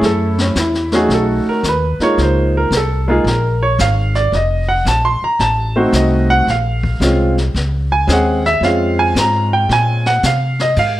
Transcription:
Already playing: grand piano A3 C#4 E4
0.01 upright bass F#2, grand piano A4, brush sweep, snare
0.38 grand piano C#4, snare
0.55 upright bass E2, grand piano E4, snare, hi-hat pedal
0.74 snare
0.92 grand piano A3 C#4 D#4 F#4 G#4, snare
1.09 upright bass B1, brush sweep, snare
1.14 grand piano A4
1.45 grand piano A#4, muted upright bass stroke
1.63 upright bass D#2, snare, hi-hat pedal
1.68 grand piano B4
1.99 grand piano G#3 A#3 D#4 F4, muted upright bass stroke, snare
2.03 grand piano C#5
2.17 upright bass C#2, brush sweep, snare
2.22 grand piano C5
2.57 grand piano A#4
2.71 upright bass C2, snare, hi-hat pedal
2.77 grand piano A4
3.08 grand piano G#3 A#3 D#4 F4 G#4
3.24 upright bass A#1, grand piano A#4, brush sweep, snare
3.63 grand piano C#5
3.79 upright bass G#1, grand piano F5, snare, hi-hat pedal
4.15 grand piano D5, snare
4.32 upright bass F1, grand piano D#5, brush sweep, snare
4.68 grand piano F#5
4.85 upright bass A#1, grand piano A5, snare, hi-hat pedal
5.05 grand piano C6
5.22 grand piano A#5, muted upright bass stroke
5.39 upright bass A1, grand piano A5, brush sweep, snare
5.76 grand piano A3 C4 D#4 F#4 C5
5.93 upright bass C2, grand piano D#5, snare, hi-hat pedal
6.30 grand piano F#5
6.47 upright bass A#1, grand piano F5, brush sweep, snare
6.83 kick
7.00 upright bass C2, grand piano G#3 C4 C#4 F4, snare, hi-hat pedal
7.38 snare
7.55 upright bass C#2, brush sweep, snare
7.92 grand piano G#5
8.07 upright bass D#2, grand piano G#3 C4 C#4 G#4, snare, hi-hat pedal
8.12 grand piano F#5
8.46 grand piano E5, snare
8.61 upright bass F2, grand piano G#3 C4 C#4 F4 F5, brush sweep, snare
8.99 grand piano G#5
9.15 upright bass G#2, grand piano A#5, snare, hi-hat pedal
9.53 grand piano G5
9.69 upright bass A#2, grand piano G#5, brush sweep, snare
10.06 grand piano F#5, snare
10.23 upright bass C3, grand piano F5, snare, hi-hat pedal
10.59 grand piano D#5, snare
10.76 upright bass G#2, grand piano F5, ride

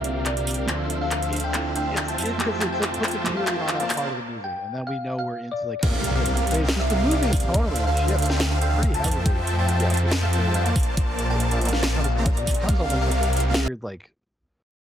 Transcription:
Already playing: detuned saw bass C2, felt piano D3 A#3 C4 F4, synth pluck E5
0.04 supersaw synth C4 G4 A#4 D5 F5, closed hi-hat
0.26 synth pluck D5, clap, closed hi-hat
0.37 supersaw synth C4 G4 A#4 D5 F5, closed hi-hat
0.47 closed hi-hat, open hi-hat
0.54 closed hi-hat
0.66 detuned saw bass D2, felt piano F3 C4 D4 F4, supersaw synth D4 A4 C5 E5 F5, clap, closed hi-hat
0.90 closed hi-hat
1.01 supersaw synth D4 A4 C5 E5 F5, synth pluck F5
1.11 clap, closed hi-hat
1.23 closed hi-hat
1.32 supersaw synth D4 A4 C5 E5 F5, closed hi-hat
1.36 closed hi-hat
1.40 closed hi-hat
1.44 synth pluck G5
1.52 felt piano C4 D4 E4, clap, closed hi-hat
1.56 felt piano F4
1.75 supersaw synth D4 A4 C5 E5 F5, synth pluck G5, closed hi-hat
1.97 clap, closed hi-hat
2.08 supersaw synth F4 C5 E5 G5 A5, synth pluck A5, closed hi-hat
2.18 detuned saw bass F2, closed hi-hat, open hi-hat
2.26 closed hi-hat
2.38 felt piano F3 A3 E4, supersaw synth F4 C5 E5 G5 A5, synth pluck G5, clap, closed hi-hat
2.42 felt piano G4
2.61 clap, closed hi-hat
2.72 supersaw synth F4 C5 E5 G5 A5, synth pluck G5
2.83 clap, closed hi-hat
2.94 closed hi-hat
3.04 supersaw synth F4 C5 E5 G5 A5, clap, closed hi-hat
3.08 closed hi-hat
3.11 closed hi-hat
3.24 felt piano F3 A3 E4 G4, clap, closed hi-hat
3.37 synth pluck F5
3.47 supersaw synth F4 C5 E5 G5 A5, clap, closed hi-hat
3.68 synth pluck F5, clap, closed hi-hat
3.79 supersaw synth A#3 A#4 C5 D5 A5, closed hi-hat
3.90 detuned saw bass A#1, clap, open hi-hat
3.94 closed hi-hat
3.97 closed hi-hat
4.44 synth pluck G5
4.87 synth pluck F5
5.19 synth pluck F5
5.51 synth pluck D5
5.83 detuned saw bass C2, supersaw synth C4 G4 A#4 D5 F5, digital synth lead F5, synth pluck F5, kick, closed hi-hat, crash, impact
6.04 closed hi-hat
6.15 supersaw synth C4 G4 A#4 D5 F5, digital synth lead F5, synth pluck F5
6.26 closed hi-hat
6.37 closed hi-hat
6.47 supersaw synth C4 G4 A#4 D5 F5, digital synth lead F5, closed hi-hat
6.51 closed hi-hat
6.54 closed hi-hat
6.69 snare, closed hi-hat
6.80 synth pluck E5
6.90 supersaw synth C4 G4 A#4 D5 F5, digital synth lead F5, closed hi-hat
7.11 synth pluck D5, closed hi-hat
7.22 supersaw synth C4 G4 A#4 D5 F5, digital synth lead F5, closed hi-hat
7.33 kick, closed hi-hat, open hi-hat
7.40 closed hi-hat
7.54 detuned saw bass D2, supersaw synth D4 A4 C5 E5 F5, digital synth lead F5, kick, closed hi-hat
7.76 closed hi-hat
7.87 supersaw synth D4 A4 C5 E5 F5, synth pluck F5, digital synth lead F5
7.97 closed hi-hat
8.08 closed hi-hat
8.18 supersaw synth D4 A4 C5 E5 F5, digital synth lead F5, closed hi-hat
8.22 closed hi-hat
8.26 closed hi-hat
8.30 synth pluck G5, snare
8.40 snare, closed hi-hat
8.61 supersaw synth D4 A4 C5 E5 F5, digital synth lead F5, synth pluck G5, closed hi-hat
8.83 kick, closed hi-hat
8.94 supersaw synth F4 C5 E5 G5 A5, digital synth lead A5, synth pluck A5, closed hi-hat
9.04 detuned saw bass F2, kick, closed hi-hat, open hi-hat
9.11 closed hi-hat
9.26 supersaw synth F4 C5 E5 G5 A5, synth pluck G5, digital synth lead A5, kick, closed hi-hat
9.47 closed hi-hat
9.58 supersaw synth F4 C5 E5 G5 A5, synth pluck G5, digital synth lead A5
9.69 closed hi-hat
9.80 closed hi-hat
9.90 supersaw synth F4 C5 E5 G5 A5, digital synth lead A5, closed hi-hat
9.94 closed hi-hat
9.97 closed hi-hat
10.12 snare, closed hi-hat
10.23 synth pluck F5
10.33 supersaw synth F4 C5 E5 G5 A5, digital synth lead A5, closed hi-hat
10.54 synth pluck F5, closed hi-hat
10.65 supersaw synth A#3 A#4 C5 D5 A5, digital synth lead A5, closed hi-hat
10.76 detuned saw bass A#1, kick, closed hi-hat, open hi-hat
10.83 closed hi-hat
10.97 supersaw synth A#3 A#4 C5 D5 A5, digital synth lead A5, kick, closed hi-hat
11.19 closed hi-hat
11.30 supersaw synth A#3 A#4 C5 D5 A5, synth pluck G5, digital synth lead A5
11.40 closed hi-hat
11.51 closed hi-hat
11.61 supersaw synth A#3 A#4 C5 D5 A5, digital synth lead A5, closed hi-hat
11.65 closed hi-hat
11.69 closed hi-hat
11.73 synth pluck F5, snare
11.83 snare, closed hi-hat
12.04 synth pluck F5, closed hi-hat
12.16 supersaw synth A#3 A#4 C5 D5 A#5, digital synth lead A#5
12.26 kick, closed hi-hat
12.37 synth pluck D5, closed hi-hat
12.47 kick, closed hi-hat, open hi-hat
12.54 closed hi-hat
12.68 detuned saw bass C2, supersaw synth C4 G4 A#4 D5 F5, synth pluck F5, digital synth lead F5, kick, closed hi-hat
12.90 closed hi-hat
13.01 supersaw synth C4 G4 A#4 D5 F5, synth pluck F5, digital synth lead F5
13.12 closed hi-hat
13.23 closed hi-hat
13.33 supersaw synth C4 G4 A#4 D5 F5, digital synth lead F5, closed hi-hat
13.37 closed hi-hat
13.40 closed hi-hat
13.54 snare, closed hi-hat

